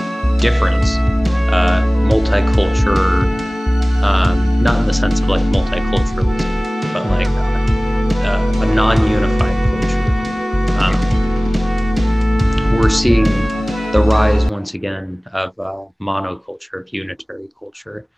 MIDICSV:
0, 0, Header, 1, 7, 480
1, 0, Start_track
1, 0, Key_signature, 3, "minor"
1, 0, Tempo, 857143
1, 1184, Time_signature, 4, 2, 24, 8
1, 8114, End_track
2, 0, Start_track
2, 0, Title_t, "Violin section"
2, 0, Program_c, 0, 48
2, 0, Note_on_c, 0, 57, 68
2, 0, Note_on_c, 0, 78, 69
2, 0, Note_on_c, 0, 88, 83
2, 1164, Note_off_c, 0, 88, 0
2, 1178, Note_on_c, 0, 90, 86
2, 3081, Note_off_c, 0, 90, 0
2, 3083, Note_off_c, 0, 57, 0
2, 3104, Note_on_c, 0, 71, 78
2, 3104, Note_on_c, 0, 86, 80
2, 6921, Note_off_c, 0, 71, 0
2, 6921, Note_off_c, 0, 78, 0
2, 6922, Note_off_c, 0, 86, 0
2, 6941, Note_on_c, 0, 88, 86
2, 6942, Note_on_c, 0, 78, 68
2, 6945, Note_on_c, 0, 57, 75
2, 8114, Note_off_c, 0, 57, 0
2, 8114, Note_off_c, 0, 78, 0
2, 8114, Note_off_c, 0, 88, 0
2, 8114, End_track
3, 0, Start_track
3, 0, Title_t, "Muted trumpet"
3, 0, Program_c, 1, 59
3, 0, Note_on_c, 1, 73, 101
3, 232, Note_on_c, 1, 76, 102
3, 241, Note_off_c, 1, 73, 0
3, 708, Note_off_c, 1, 76, 0
3, 716, Note_on_c, 1, 73, 105
3, 1093, Note_on_c, 1, 71, 86
3, 1102, Note_off_c, 1, 73, 0
3, 1187, Note_on_c, 1, 69, 96
3, 1196, Note_off_c, 1, 71, 0
3, 2625, Note_off_c, 1, 69, 0
3, 3110, Note_on_c, 1, 66, 95
3, 3464, Note_off_c, 1, 66, 0
3, 3490, Note_on_c, 1, 69, 106
3, 3969, Note_on_c, 1, 71, 96
3, 3977, Note_off_c, 1, 69, 0
3, 4069, Note_on_c, 1, 69, 106
3, 4077, Note_off_c, 1, 71, 0
3, 4554, Note_on_c, 1, 71, 111
3, 4563, Note_off_c, 1, 69, 0
3, 4789, Note_off_c, 1, 71, 0
3, 4792, Note_on_c, 1, 66, 100
3, 6445, Note_off_c, 1, 66, 0
3, 6472, Note_on_c, 1, 66, 99
3, 6718, Note_on_c, 1, 69, 113
3, 6726, Note_off_c, 1, 66, 0
3, 7327, Note_on_c, 1, 73, 113
3, 7335, Note_off_c, 1, 69, 0
3, 7679, Note_on_c, 1, 71, 104
3, 7687, Note_off_c, 1, 73, 0
3, 7848, Note_off_c, 1, 71, 0
3, 7918, Note_on_c, 1, 73, 105
3, 8008, Note_off_c, 1, 73, 0
3, 8114, End_track
4, 0, Start_track
4, 0, Title_t, "Vibraphone"
4, 0, Program_c, 2, 11
4, 0, Control_c, 2, 64, 127
4, 0, Note_on_c, 2, 57, 78
4, 0, Note_on_c, 2, 61, 74
4, 0, Note_on_c, 2, 64, 76
4, 0, Note_on_c, 2, 69, 86
4, 425, Note_off_c, 2, 57, 0
4, 434, Note_off_c, 2, 61, 0
4, 443, Note_off_c, 2, 64, 0
4, 451, Note_on_c, 2, 57, 89
4, 452, Note_off_c, 2, 69, 0
4, 460, Note_on_c, 2, 61, 79
4, 468, Note_on_c, 2, 64, 79
4, 478, Note_on_c, 2, 69, 93
4, 913, Note_off_c, 2, 57, 0
4, 918, Note_off_c, 2, 61, 0
4, 922, Note_off_c, 2, 64, 0
4, 927, Note_off_c, 2, 69, 0
4, 930, Note_on_c, 2, 57, 81
4, 940, Note_on_c, 2, 61, 78
4, 950, Note_on_c, 2, 64, 79
4, 959, Note_on_c, 2, 69, 94
4, 1146, Note_off_c, 2, 57, 0
4, 1153, Note_on_c, 2, 57, 79
4, 1158, Note_off_c, 2, 61, 0
4, 1163, Note_off_c, 2, 64, 0
4, 1167, Note_off_c, 2, 69, 0
4, 1172, Note_on_c, 2, 61, 76
4, 1191, Note_on_c, 2, 64, 73
4, 1208, Note_on_c, 2, 69, 90
4, 2344, Note_off_c, 2, 57, 0
4, 2354, Note_off_c, 2, 61, 0
4, 2363, Note_off_c, 2, 64, 0
4, 2370, Note_on_c, 2, 57, 90
4, 2372, Note_off_c, 2, 69, 0
4, 2379, Note_on_c, 2, 61, 80
4, 2389, Note_on_c, 2, 64, 81
4, 2399, Note_on_c, 2, 69, 100
4, 2832, Note_off_c, 2, 57, 0
4, 2837, Note_off_c, 2, 61, 0
4, 2842, Note_off_c, 2, 64, 0
4, 2847, Note_off_c, 2, 69, 0
4, 2847, Note_on_c, 2, 57, 87
4, 2860, Note_on_c, 2, 61, 76
4, 2866, Note_on_c, 2, 64, 82
4, 2875, Note_on_c, 2, 69, 93
4, 3065, Note_off_c, 2, 57, 0
4, 3071, Note_on_c, 2, 57, 82
4, 3077, Note_off_c, 2, 61, 0
4, 3080, Note_off_c, 2, 64, 0
4, 3085, Note_off_c, 2, 69, 0
4, 3090, Note_on_c, 2, 59, 75
4, 3107, Note_on_c, 2, 64, 77
4, 3110, Control_c, 2, 64, 0
4, 3127, Note_on_c, 2, 66, 88
4, 3208, Control_c, 2, 64, 127
4, 4263, Note_off_c, 2, 57, 0
4, 4273, Note_off_c, 2, 59, 0
4, 4281, Note_off_c, 2, 64, 0
4, 4289, Note_on_c, 2, 57, 88
4, 4291, Note_off_c, 2, 66, 0
4, 4298, Note_on_c, 2, 59, 87
4, 4308, Note_on_c, 2, 64, 89
4, 4317, Note_on_c, 2, 69, 103
4, 4752, Note_off_c, 2, 57, 0
4, 4757, Note_off_c, 2, 59, 0
4, 4762, Note_off_c, 2, 64, 0
4, 4766, Note_off_c, 2, 69, 0
4, 4771, Note_on_c, 2, 57, 90
4, 4780, Note_on_c, 2, 59, 76
4, 4788, Note_on_c, 2, 64, 84
4, 4801, Note_on_c, 2, 69, 96
4, 4993, Note_off_c, 2, 57, 0
4, 4997, Note_off_c, 2, 59, 0
4, 5002, Note_off_c, 2, 64, 0
4, 5003, Note_on_c, 2, 57, 86
4, 5008, Note_off_c, 2, 69, 0
4, 5020, Note_on_c, 2, 59, 76
4, 5036, Note_on_c, 2, 64, 77
4, 5056, Note_on_c, 2, 66, 94
4, 6189, Note_off_c, 2, 57, 0
4, 6198, Note_off_c, 2, 59, 0
4, 6206, Note_off_c, 2, 64, 0
4, 6213, Note_on_c, 2, 57, 93
4, 6215, Note_off_c, 2, 66, 0
4, 6223, Note_on_c, 2, 59, 84
4, 6230, Note_on_c, 2, 64, 90
4, 6241, Note_on_c, 2, 69, 103
4, 6674, Note_off_c, 2, 57, 0
4, 6679, Note_off_c, 2, 59, 0
4, 6683, Note_off_c, 2, 64, 0
4, 6688, Note_off_c, 2, 69, 0
4, 6694, Note_on_c, 2, 57, 91
4, 6702, Note_on_c, 2, 59, 86
4, 6712, Note_on_c, 2, 64, 83
4, 6719, Note_on_c, 2, 69, 98
4, 6909, Note_off_c, 2, 57, 0
4, 6916, Note_on_c, 2, 57, 80
4, 6919, Note_off_c, 2, 59, 0
4, 6924, Note_off_c, 2, 64, 0
4, 6927, Note_off_c, 2, 69, 0
4, 6937, Note_on_c, 2, 61, 76
4, 6951, Control_c, 2, 64, 0
4, 6954, Note_on_c, 2, 64, 81
4, 6973, Note_on_c, 2, 69, 96
4, 7065, Control_c, 2, 64, 127
4, 8105, Note_off_c, 2, 57, 0
4, 8114, Note_off_c, 2, 61, 0
4, 8114, Note_off_c, 2, 64, 0
4, 8114, Note_off_c, 2, 69, 0
4, 8114, End_track
5, 0, Start_track
5, 0, Title_t, "Sub bass"
5, 0, Program_c, 3, 38
5, 124, Note_on_c, 3, 35, 84
5, 1777, Note_off_c, 3, 35, 0
5, 2046, Note_on_c, 3, 35, 89
5, 2606, Note_off_c, 3, 35, 0
5, 2626, Note_on_c, 3, 30, 84
5, 3085, Note_off_c, 3, 30, 0
5, 3100, Note_on_c, 3, 26, 91
5, 3694, Note_off_c, 3, 26, 0
5, 3964, Note_on_c, 3, 30, 87
5, 5617, Note_off_c, 3, 30, 0
5, 5891, Note_on_c, 3, 30, 92
5, 6221, Note_on_c, 3, 28, 95
5, 6230, Note_off_c, 3, 30, 0
5, 6683, Note_off_c, 3, 28, 0
5, 6707, Note_on_c, 3, 33, 84
5, 6921, Note_off_c, 3, 33, 0
5, 6944, Note_on_c, 3, 30, 96
5, 7536, Note_off_c, 3, 30, 0
5, 7806, Note_on_c, 3, 35, 86
5, 8114, Note_off_c, 3, 35, 0
5, 8114, End_track
6, 0, Start_track
6, 0, Title_t, "Impact"
6, 0, Program_c, 4, 103
6, 6946, Note_on_c, 4, 60, 78
6, 8114, Note_off_c, 4, 60, 0
6, 8114, End_track
7, 0, Start_track
7, 0, Title_t, "Drums"
7, 219, Note_on_c, 9, 51, 82
7, 275, Note_off_c, 9, 51, 0
7, 461, Note_on_c, 9, 36, 76
7, 463, Note_on_c, 9, 51, 54
7, 517, Note_off_c, 9, 36, 0
7, 519, Note_off_c, 9, 51, 0
7, 600, Note_on_c, 9, 36, 79
7, 656, Note_off_c, 9, 36, 0
7, 701, Note_on_c, 9, 51, 74
7, 704, Note_on_c, 9, 38, 99
7, 757, Note_off_c, 9, 51, 0
7, 760, Note_off_c, 9, 38, 0
7, 939, Note_on_c, 9, 51, 65
7, 995, Note_off_c, 9, 51, 0
7, 1181, Note_on_c, 9, 36, 99
7, 1181, Note_on_c, 9, 51, 78
7, 1237, Note_off_c, 9, 36, 0
7, 1237, Note_off_c, 9, 51, 0
7, 1420, Note_on_c, 9, 36, 84
7, 1420, Note_on_c, 9, 51, 59
7, 1476, Note_off_c, 9, 36, 0
7, 1476, Note_off_c, 9, 51, 0
7, 1558, Note_on_c, 9, 36, 81
7, 1614, Note_off_c, 9, 36, 0
7, 1657, Note_on_c, 9, 51, 79
7, 1660, Note_on_c, 9, 38, 100
7, 1713, Note_off_c, 9, 51, 0
7, 1716, Note_off_c, 9, 38, 0
7, 1798, Note_on_c, 9, 36, 85
7, 1854, Note_off_c, 9, 36, 0
7, 1898, Note_on_c, 9, 51, 61
7, 1954, Note_off_c, 9, 51, 0
7, 2140, Note_on_c, 9, 51, 81
7, 2196, Note_off_c, 9, 51, 0
7, 2378, Note_on_c, 9, 51, 61
7, 2379, Note_on_c, 9, 36, 86
7, 2434, Note_off_c, 9, 51, 0
7, 2435, Note_off_c, 9, 36, 0
7, 2617, Note_on_c, 9, 51, 77
7, 2620, Note_on_c, 9, 38, 103
7, 2673, Note_off_c, 9, 51, 0
7, 2676, Note_off_c, 9, 38, 0
7, 2758, Note_on_c, 9, 51, 40
7, 2814, Note_off_c, 9, 51, 0
7, 2860, Note_on_c, 9, 51, 67
7, 2916, Note_off_c, 9, 51, 0
7, 3002, Note_on_c, 9, 38, 34
7, 3058, Note_off_c, 9, 38, 0
7, 3100, Note_on_c, 9, 36, 96
7, 3100, Note_on_c, 9, 51, 80
7, 3156, Note_off_c, 9, 36, 0
7, 3156, Note_off_c, 9, 51, 0
7, 3341, Note_on_c, 9, 36, 85
7, 3341, Note_on_c, 9, 51, 59
7, 3397, Note_off_c, 9, 36, 0
7, 3397, Note_off_c, 9, 51, 0
7, 3480, Note_on_c, 9, 36, 88
7, 3536, Note_off_c, 9, 36, 0
7, 3579, Note_on_c, 9, 51, 77
7, 3582, Note_on_c, 9, 38, 100
7, 3635, Note_off_c, 9, 51, 0
7, 3638, Note_off_c, 9, 38, 0
7, 3722, Note_on_c, 9, 51, 43
7, 3778, Note_off_c, 9, 51, 0
7, 3819, Note_on_c, 9, 51, 60
7, 3822, Note_on_c, 9, 38, 53
7, 3875, Note_off_c, 9, 51, 0
7, 3878, Note_off_c, 9, 38, 0
7, 4059, Note_on_c, 9, 51, 81
7, 4115, Note_off_c, 9, 51, 0
7, 4298, Note_on_c, 9, 51, 65
7, 4300, Note_on_c, 9, 36, 87
7, 4354, Note_off_c, 9, 51, 0
7, 4356, Note_off_c, 9, 36, 0
7, 4537, Note_on_c, 9, 51, 76
7, 4540, Note_on_c, 9, 38, 103
7, 4593, Note_off_c, 9, 51, 0
7, 4596, Note_off_c, 9, 38, 0
7, 4779, Note_on_c, 9, 51, 64
7, 4835, Note_off_c, 9, 51, 0
7, 5020, Note_on_c, 9, 51, 78
7, 5021, Note_on_c, 9, 36, 99
7, 5076, Note_off_c, 9, 51, 0
7, 5077, Note_off_c, 9, 36, 0
7, 5260, Note_on_c, 9, 51, 62
7, 5261, Note_on_c, 9, 36, 82
7, 5316, Note_off_c, 9, 51, 0
7, 5317, Note_off_c, 9, 36, 0
7, 5400, Note_on_c, 9, 36, 88
7, 5456, Note_off_c, 9, 36, 0
7, 5500, Note_on_c, 9, 51, 81
7, 5503, Note_on_c, 9, 38, 105
7, 5556, Note_off_c, 9, 51, 0
7, 5559, Note_off_c, 9, 38, 0
7, 5640, Note_on_c, 9, 36, 91
7, 5696, Note_off_c, 9, 36, 0
7, 5739, Note_on_c, 9, 51, 65
7, 5795, Note_off_c, 9, 51, 0
7, 5979, Note_on_c, 9, 51, 62
7, 5982, Note_on_c, 9, 38, 77
7, 6035, Note_off_c, 9, 51, 0
7, 6038, Note_off_c, 9, 38, 0
7, 6048, Note_on_c, 9, 51, 64
7, 6051, Note_on_c, 9, 38, 85
7, 6104, Note_off_c, 9, 51, 0
7, 6107, Note_off_c, 9, 38, 0
7, 6120, Note_on_c, 9, 51, 59
7, 6123, Note_on_c, 9, 38, 85
7, 6171, Note_off_c, 9, 51, 0
7, 6171, Note_on_c, 9, 51, 61
7, 6174, Note_off_c, 9, 38, 0
7, 6174, Note_on_c, 9, 38, 89
7, 6221, Note_off_c, 9, 51, 0
7, 6221, Note_on_c, 9, 51, 66
7, 6222, Note_on_c, 9, 36, 90
7, 6230, Note_off_c, 9, 38, 0
7, 6277, Note_off_c, 9, 51, 0
7, 6278, Note_off_c, 9, 36, 0
7, 6462, Note_on_c, 9, 51, 69
7, 6465, Note_on_c, 9, 38, 97
7, 6518, Note_off_c, 9, 51, 0
7, 6521, Note_off_c, 9, 38, 0
7, 6598, Note_on_c, 9, 51, 41
7, 6654, Note_off_c, 9, 51, 0
7, 6700, Note_on_c, 9, 51, 80
7, 6703, Note_on_c, 9, 38, 96
7, 6756, Note_off_c, 9, 51, 0
7, 6759, Note_off_c, 9, 38, 0
7, 6838, Note_on_c, 9, 51, 34
7, 6894, Note_off_c, 9, 51, 0
7, 6941, Note_on_c, 9, 51, 90
7, 6943, Note_on_c, 9, 36, 105
7, 6997, Note_off_c, 9, 51, 0
7, 6999, Note_off_c, 9, 36, 0
7, 7183, Note_on_c, 9, 36, 90
7, 7183, Note_on_c, 9, 51, 59
7, 7239, Note_off_c, 9, 36, 0
7, 7239, Note_off_c, 9, 51, 0
7, 7321, Note_on_c, 9, 36, 95
7, 7377, Note_off_c, 9, 36, 0
7, 7421, Note_on_c, 9, 51, 86
7, 7424, Note_on_c, 9, 38, 107
7, 7477, Note_off_c, 9, 51, 0
7, 7480, Note_off_c, 9, 38, 0
7, 7558, Note_on_c, 9, 51, 45
7, 7614, Note_off_c, 9, 51, 0
7, 7658, Note_on_c, 9, 51, 66
7, 7661, Note_on_c, 9, 38, 52
7, 7714, Note_off_c, 9, 51, 0
7, 7717, Note_off_c, 9, 38, 0
7, 7899, Note_on_c, 9, 51, 83
7, 7955, Note_off_c, 9, 51, 0
7, 8114, End_track
0, 0, End_of_file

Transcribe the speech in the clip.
difference, uh, multicultural, um, not in the sense of like multiculturalism, but mm-hmm. like uh, uh a non-unified culture. Um, yeah we're seeing the rise once again of uh, monoculture, of unitary culture.